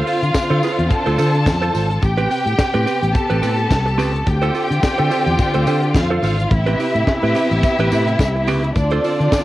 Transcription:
Already playing: D3 C4 F4 F5
0.07 F4 A4 C5, open hi-hat
0.23 D3, muted clean electric guitar stroke, closed hi-hat
0.35 muted clean electric guitar stroke, kick, snare, closed hi-hat, tambourine
0.50 D3 F4 A4 C5, closed hi-hat
0.63 F4 A4 C5, open hi-hat, tambourine
0.79 E2, muted clean electric guitar stroke, closed hi-hat
0.90 A4 A5, muted clean electric guitar stroke, kick, closed hi-hat, tambourine
1.06 D2 F4 A4 C5, closed hi-hat
1.18 D3 F4 A4 C5, open hi-hat, tambourine
1.34 muted clean electric guitar stroke, closed hi-hat
1.46 F2, muted clean electric guitar stroke, kick, snare, closed hi-hat, tambourine
1.61 F4 A4 C5, closed hi-hat
1.74 G#1 F4 A4 C5, open hi-hat, tambourine
1.90 muted clean electric guitar stroke, closed hi-hat
2.02 A1 C3 B3 G4 G5, muted clean electric guitar stroke, kick, closed hi-hat, tambourine
2.17 C4 G4 B4, closed hi-hat
2.30 C4 G4 B4, open hi-hat, tambourine
2.46 A2, muted clean electric guitar stroke, closed hi-hat
2.58 muted clean electric guitar stroke, kick, snare, closed hi-hat, tambourine
2.73 A2 C4 G4 B4, closed hi-hat
2.86 C4 G4 B4, open hi-hat, tambourine
3.02 A1, muted clean electric guitar stroke, closed hi-hat
3.14 A4 A5, muted clean electric guitar stroke, kick, closed hi-hat, tambourine
3.30 A1 C4 G4 B4, closed hi-hat
3.42 A2 C4 G4 B4, open hi-hat, tambourine
3.58 muted clean electric guitar stroke, closed hi-hat
3.70 C2, muted clean electric guitar stroke, kick, snare, closed hi-hat, tambourine
3.86 muted clean electric guitar stroke, closed hi-hat
3.98 C#2 C4 G4 B4, open hi-hat, tambourine
4.14 muted clean electric guitar stroke, closed hi-hat
4.26 D2 D3 C4 F4 G4 G5, muted clean electric guitar stroke, kick, closed hi-hat, tambourine
4.42 F4 A4 C5, closed hi-hat
4.54 F4 A4 C5, open hi-hat, tambourine
4.71 D3, closed hi-hat
4.83 muted clean electric guitar stroke, kick, snare, closed hi-hat, tambourine
4.98 D3 F4 A4 C5, closed hi-hat
5.10 F4 A4 C5, open hi-hat, tambourine
5.26 E2, muted clean electric guitar stroke, closed hi-hat
5.39 muted clean electric guitar stroke, kick, closed hi-hat, tambourine
5.54 D2 F4 A4 C5, closed hi-hat
5.67 D3 F4 A4 C5, open hi-hat, tambourine
5.83 muted clean electric guitar stroke, closed hi-hat
5.95 F2 F4 F5, muted clean electric guitar stroke, kick, snare, closed hi-hat, tambourine
6.10 F4 A4 C5, closed hi-hat
6.23 G#1 F4 A4 C5, open hi-hat, tambourine
6.39 muted clean electric guitar stroke, closed hi-hat
6.51 A1 C3 B3 E4 G4 E5, muted clean electric guitar stroke, kick, closed hi-hat
6.66 C4 G4 B4, closed hi-hat
6.79 C4 G4 B4, open hi-hat, tambourine
6.95 A2, closed hi-hat
7.07 muted clean electric guitar stroke, kick, snare, closed hi-hat, tambourine
7.22 A2 C4 G4 B4, closed hi-hat
7.35 C4 G4 B4, open hi-hat, tambourine
7.51 A1, muted clean electric guitar stroke, closed hi-hat
7.63 muted clean electric guitar stroke, kick, closed hi-hat, tambourine
7.79 A1 C4 G4 B4, closed hi-hat
7.91 A2 C4 G4 B4, open hi-hat, tambourine
8.07 muted clean electric guitar stroke, closed hi-hat
8.19 C2, muted clean electric guitar stroke, kick, snare, closed hi-hat, tambourine
8.35 muted clean electric guitar stroke, closed hi-hat
8.47 C#2 C4 G4 B4, open hi-hat, tambourine
8.64 muted clean electric guitar stroke, closed hi-hat
8.75 D2 D3 C4 D4 F4 D5, muted clean electric guitar stroke, kick, closed hi-hat, tambourine
8.90 F4 A4 C5, closed hi-hat
9.04 F4 A4 C5, open hi-hat, tambourine
9.20 D3, closed hi-hat
9.31 muted clean electric guitar stroke, kick, snare, closed hi-hat, tambourine

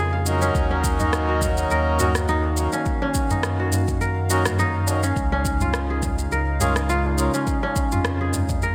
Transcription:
Already playing: F2 C#3 G#3 C#4 D#4 F4 G#4 A#4 C#5
0.13 F5
0.24 F#3 C#4 D#4 A#4, shaker
0.42 C#4, shaker
0.54 D#2 D#3 A#3 F#4 F5, kick, shaker
0.71 C#4, tabla na
0.84 kick, shaker
1.00 D#4, tabla ge, shaker
1.13 cross-stick, shaker
1.29 F#4
1.42 kick, tabla tin, tabla ge, shaker
1.57 shaker
1.71 D#2 A#4, shaker
1.98 F#3 C#4 D#4 F#4 A#4, tabla na, tabla tin, tabla ge, shaker
2.15 cross-stick, shaker
2.28 D#4, shaker
2.44 tabla na, tabla tin
2.57 F#3 C#4 D#4 A#4, tabla tin, shaker
2.73 C#4, tabla na, shaker
2.86 kick, shaker
3.02 C#4, tabla na
3.14 kick, shaker
3.30 F#2 D#4, tabla ge, shaker
3.43 cross-stick, shaker
3.60 F#4
3.72 tabla tin, tabla ge, shaker
3.88 kick, tabla tin, shaker
4.01 A#4, shaker
4.29 F#3 C#4 D#4 F#4 A#4, tabla na, shaker
4.45 cross-stick, tabla ge, shaker
4.59 D#4, shaker
4.87 F#3 C#4 D#4 A#4, tabla na, shaker
5.03 C#4, shaker
5.16 C#2 C#3 G#3 D#4, kick, shaker
5.32 C#4, tabla na
5.45 kick, shaker
5.60 F4, tabla ge, shaker
5.74 cross-stick, shaker
5.90 G#4
6.03 kick, tabla tin, tabla ge, shaker
6.19 tabla tin, shaker
6.32 C#2 A#4, shaker
6.60 G#3 C#4 F4 G#4 A#4, tabla na, tabla tin, tabla ge, shaker
6.76 cross-stick, shaker
6.89 F4, shaker
7.05 tabla na, tabla tin
7.18 G#3 C#4 F4 A#4, shaker
7.34 C#4, tabla na, shaker
7.47 kick, shaker
7.63 C#4, tabla na
7.76 kick, shaker
7.92 F2 F4, tabla ge, shaker
8.05 cross-stick, shaker
8.21 G#4
8.33 tabla tin, tabla ge, shaker
8.49 kick, tabla tin, shaker
8.62 A#4, shaker

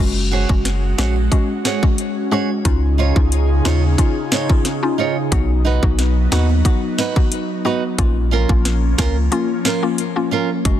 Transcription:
0.00 F#1 G#3 C#4 F#4
0.31 F#4 G#4 C#5
0.49 F#1 G#3 C#4 F#4, kick
0.65 snare, closed hi-hat
0.98 A#1 G#3 C#4 F#4 G#4 C#5, snare
1.16 muted nylon-string guitar stroke
1.32 G#3 C#4 F#4, kick, closed hi-hat
1.65 F#4 G#4 C#5, snare
1.83 G#3 C#4 F#4, kick
1.98 closed hi-hat
2.31 G#3 C#4 F#4 G#4 C#5
2.65 C#2 C#3 C#4 D#4 F4 G#4, kick, closed hi-hat
2.98 D#4 F4 C#5
3.16 C#2 C#4 D#4 F4, kick
3.32 closed hi-hat
3.65 D#2 C#4 D#4 F4 C#5, snare
3.98 C#4 D#4 F4, kick, closed hi-hat
4.31 D#4 F4 C#5, snare
4.49 C#4 D#4 F4, kick
4.65 snare, closed hi-hat
4.83 C#4 D#4 F4
4.98 D#4 F4 C#5
5.32 B1 F#3 B3 D#4 F#4, kick, closed hi-hat
5.65 D#4 F#4 B4
5.83 B1 B3 D#4 F#4, kick
5.99 snare, closed hi-hat
6.31 D#2 B3 D#4 F#4 B4, snare
6.49 muted nylon-string guitar stroke
6.65 B3 D#4 F#4, kick, closed hi-hat
6.98 D#4 F#4 B4, snare
7.16 B3 D#4 F#4, kick
7.32 closed hi-hat
7.65 B3 D#4 F#4 B4
7.98 A#1 F3 A#3 C#4 F4, kick, closed hi-hat
8.31 C#4 F4 A#4
8.49 A#1 A#3 C#4 F4, kick
8.65 snare, closed hi-hat
8.98 C#2 A#3 C#4 F4 A#4, kick, snare
9.32 A#3 C#4 F4, closed hi-hat
9.65 C#4 F4 A#4, snare
9.83 A#3 C#4 F4
9.98 closed hi-hat
10.16 A#3 C#4 F4
10.31 C#4 F4 A#4
10.65 F#1 F#3 G#3 C#4 F#4, kick, closed hi-hat

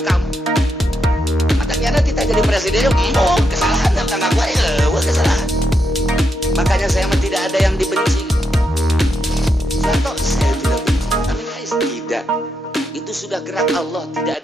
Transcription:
Already playing: D#4 A#4 A#5
0.10 D#1, kick, closed hi-hat
0.33 open hi-hat
0.46 A#3 D#4 A#4, closed hi-hat
0.57 kick, snare, closed hi-hat
0.70 closed hi-hat
0.80 D#1, kick, open hi-hat
0.93 closed hi-hat
1.04 A#3 D#4 A#4, kick, closed hi-hat
1.16 D#2
1.27 open hi-hat
1.40 closed hi-hat
1.50 D#1, kick, snare, closed hi-hat
1.63 closed hi-hat
1.74 D#1, open hi-hat
1.87 closed hi-hat
1.97 kick, closed hi-hat
2.21 D#1, open hi-hat
2.34 A#3 D#4 A#4, closed hi-hat
2.44 kick, snare, closed hi-hat
2.57 open hi-hat
2.68 D#1, open hi-hat
2.80 closed hi-hat
2.91 A#3 D#4 A#4, kick, closed hi-hat
3.04 D#1, closed hi-hat
3.14 A#3 D#4 A#4, kick, open hi-hat
3.27 D#1, closed hi-hat
3.38 kick, snare, closed hi-hat
3.51 closed hi-hat
3.61 F1 A#3 D#4 G#4, open hi-hat
3.74 closed hi-hat
3.85 D#1, kick, closed hi-hat, tambourine, shaker
4.08 open hi-hat, tambourine, shaker
4.21 A#3 D#4 A#4, closed hi-hat, shaker
4.32 kick, snare, closed hi-hat, tambourine, shaker
4.44 closed hi-hat
4.55 D#1, kick, open hi-hat, tambourine, shaker
4.68 closed hi-hat, shaker
4.78 A#3 D#4 A#4, kick, closed hi-hat, tambourine, shaker
4.91 D#2
5.02 open hi-hat, tambourine, shaker
5.15 snare, closed hi-hat, shaker
5.25 D#1, kick, snare, closed hi-hat, tambourine, shaker
5.38 closed hi-hat, shaker
5.49 D#1, open hi-hat, tambourine, shaker
5.62 closed hi-hat, shaker
5.72 kick, closed hi-hat, tambourine, shaker
5.95 D#1, open hi-hat, tambourine, shaker
6.08 A#3 D#4 A#4, closed hi-hat, shaker
6.19 kick, snare, closed hi-hat, tambourine, shaker
6.32 open hi-hat
6.42 D#1, open hi-hat, tambourine, shaker
6.55 closed hi-hat, shaker
6.66 A#3 D#4 A#4, kick, closed hi-hat, tambourine, shaker
6.79 D#1, closed hi-hat
6.89 F#1, kick, open hi-hat, tambourine, shaker
7.02 snare, closed hi-hat, shaker
7.13 kick, snare, closed hi-hat, tambourine, shaker
7.26 closed hi-hat, shaker
7.36 open hi-hat, tambourine, shaker
7.49 closed hi-hat, shaker
7.60 D#1, kick, closed hi-hat, tambourine, shaker
7.83 open hi-hat, tambourine, shaker
7.96 A#3 D#4 A#4, closed hi-hat, shaker
8.06 kick, snare, closed hi-hat, tambourine, shaker
8.19 closed hi-hat
8.30 D#1, kick, open hi-hat, tambourine, shaker
8.43 closed hi-hat, shaker
8.54 A#3 D#4 A#4, kick, closed hi-hat, tambourine, shaker
8.66 D#2
8.76 open hi-hat, tambourine, shaker
8.90 snare, closed hi-hat, shaker
9.00 D#1, kick, snare, closed hi-hat, tambourine, shaker
9.13 closed hi-hat, shaker
9.24 D#1, snare, open hi-hat, tambourine, shaker
9.30 snare, tambourine
9.37 snare, closed hi-hat, tambourine, shaker
9.42 snare, tambourine
9.47 kick, closed hi-hat, shaker
9.60 closed hi-hat, shaker
9.70 D#1, open hi-hat, tambourine, shaker
9.84 A#3 D#4 A#4, closed hi-hat, shaker
9.94 kick, snare, closed hi-hat, tambourine, shaker
10.06 closed hi-hat, shaker
10.18 D#1, open hi-hat, tambourine, shaker
10.30 closed hi-hat, shaker
10.41 A#3 D#4 A#4, kick, closed hi-hat, tambourine, shaker
10.54 snare, closed hi-hat, shaker
10.64 A#3 D#4 A#4, kick, open hi-hat, tambourine, shaker
10.77 snare, closed hi-hat, shaker
10.88 D#1, kick, snare, closed hi-hat, tambourine, shaker
11.01 closed hi-hat, shaker
11.11 A#3 D#4 G#4, open hi-hat, tambourine, shaker
11.24 F#1, closed hi-hat, shaker
11.35 A#3 D#4 D#5
11.71 A#3 D#4 A#4
11.82 snare
12.29 A#3 D#4 A#4
12.53 tambourine
12.65 snare
12.75 snare
13.12 closed hi-hat
13.23 tambourine
13.46 tambourine
13.59 A#3 D#4 A#4
13.69 snare
14.16 A#3 D#4 A#4

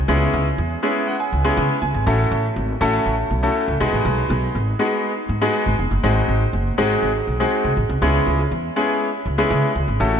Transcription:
0.08 C#2 G#3 B3 C#4 E4 G#4
0.33 C#2
0.58 E2
0.83 G#3 B3 C#4 E4 G#4 E5
1.07 F#5
1.20 G#5
1.33 C#2
1.44 G#3 B3 C#4 E4 G#4
1.57 C#3 E5
1.82 C#2 G#5
1.94 G#1
2.07 A1 A3 C#4 E4 F#4 A4
2.31 A1
2.56 G#1
2.81 A1 A3 C#4 E4 F#4 A4
3.06 A1
3.30 B1
3.43 A3 C#4 E4 F#4 A4
3.68 C#2
3.80 B1 G#3 B3 D#4 F#4 G#4
3.93 A1
4.05 B1
4.30 B1
4.55 G#1
4.79 G#3 B3 D#4 F#4 G#4
5.29 G#2
5.41 G#3 B3 D#4 F#4 G#4
5.66 G#1
5.79 E1
5.91 F#1
6.03 G#1 G#3 C4 D#4 F#4 G#4
6.28 G#1
6.53 F#1
6.78 G#1 G#3 C4 D#4 F#4 G#4
7.02 G#1
7.27 B1
7.40 G#3 C4 D#4 F#4 G#4
7.64 C2
7.77 A1
7.89 C2
8.02 C#2 G#3 B3 C#4 E4 G#4
8.27 C#2
8.51 E2
8.76 G#3 B3 C#4 E4 G#4
9.26 C#2
9.38 G#3 B3 C#4 E4 G#4
9.51 C#3
9.75 C#2
9.88 G#1
10.00 A1 A3 C#4 E4 F#4 A4

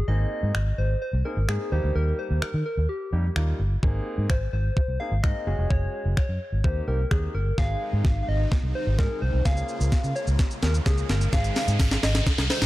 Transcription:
0.08 G#1 A#3 C4 D#4 G#4 D#5
0.43 G#2
0.55 G#1, finger snap
0.78 G#1 C5
1.02 C5
1.13 C2
1.25 A#3 C4 D#4 G#4 A#4
1.37 G#1
1.48 G#2 A#3 C4 D#4 G#4, finger snap
1.72 D#2 G3 A#3 D#4 G4 C5
1.84 D2
1.95 D#2 A#4
2.19 C5
2.31 D#2
2.42 A#4, finger snap, muted fingered electric bass stroke
2.54 D#3
2.66 A#4
2.77 D#2
2.89 G4
3.12 F2 G3 A#3 D#4 G4
3.36 D#2 G3 A#3 D#4 F4, finger snap
3.59 G1
3.83 G#1 A#3 C4 D#4 G#4, kick
4.18 G#2
4.30 G#1 C5, finger snap, kick
4.53 G#1 C5
4.77 kick
4.88 C2
5.00 A#3 C4 D#4 G#4 F5
5.12 G#1
5.23 G#2 A#3 C4 D#4 G#4 D#5, finger snap, kick
5.47 F#1 G#3 C#4 F#4 G#4
5.59 F1
5.70 F#1 C#5, kick
6.06 F#1
6.17 C#5, finger snap, muted fingered electric bass stroke, kick
6.29 F#2
6.52 G#1
6.64 D#2 A#3 C4 D#4 G4 C5, kick
6.87 C2 A#3 C4 D#4 G4 A#4
7.11 D#2 A#3 C4 D#4 G4 G#4, finger snap, kick
7.35 G1 A#4
7.58 G#1 C3 D#3 G#3 C4 D#4 G#4 F5, kick, snare, riser
7.93 G#2
8.05 G#1, kick, snare
8.23 F5
8.28 G#1 D#5
8.52 kick, snare
8.63 C2
8.75 C5
8.87 G#1
8.98 G#2 G#3 C4 D#4 G#4 A#4, kick, snare
9.22 C2 C5
9.34 C2
9.45 C#2 A#3 C#4 F4 G#4 F5, kick, snare, shaker
9.57 shaker
9.69 shaker
9.81 C#2, shaker
9.92 kick, snare, shaker
10.04 C#3, shaker
10.16 C#5, shaker
10.27 C#2, shaker
10.39 kick, snare, shaker
10.51 shaker
10.63 D#2 A#4, snare, shaker
10.74 shaker
10.86 C#2 A#3 C#4 F4 G#4, kick, snare, shaker
10.98 shaker
11.09 G1 A#4, snare, shaker
11.21 shaker
11.33 G#1 C3 D#3 G#3 C4 D#4 G#4 F5, kick, snare, shaker
11.44 closed hi-hat, shaker
11.56 snare, open hi-hat, shaker
11.68 G#2, closed hi-hat, shaker
11.79 G#1, kick, snare, tambourine, shaker
11.91 snare, closed hi-hat, shaker
12.03 G#1 D#5, snare, open hi-hat, shaker
12.15 snare, closed hi-hat, shaker
12.27 kick, snare, shaker
12.38 C2, snare, closed hi-hat, shaker
12.50 C5, snare, open hi-hat, shaker
12.62 G#1, snare, closed hi-hat, shaker

